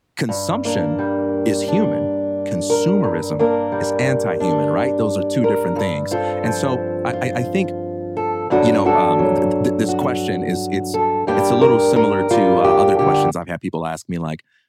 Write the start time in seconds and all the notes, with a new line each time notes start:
0.29 G2
0.65 A#3 D4 A#4
0.98 G3
1.68 D4
2.70 A#4
3.04 G2
3.39 A#3 D4 A#4
3.72 G3
4.40 D4
5.44 A#4
5.76 G2
6.11 C4 F4 A4
6.44 F3
7.13 F4
8.17 A4
8.50 G2 F#3 D4 F#4 A4
8.85 D4 F#4 A4
9.19 F#3
9.89 F#4
10.94 A4
11.27 G2 G3 A#3 D4 G4
11.61 A#4
11.96 A#4
12.30 G3 F4
12.64 G4
12.99 D3 G4